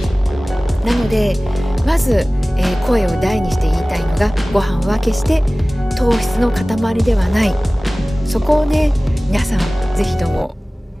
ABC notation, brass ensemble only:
X:1
M:4/4
L:1/16
Q:"Swing 16ths" 1/4=138
K:F#m
V:1 name="Brass ensemble"
z4 [Fcf] z8 z3 | z4 [Fcf]12- | [Fcf]4 [Fcf] z8 z3 | z4 [Fcf]6- [Fcf] [Fcf] z4 |
z4 [Fcf] z8 z3 | z4 [Fcf]12 |]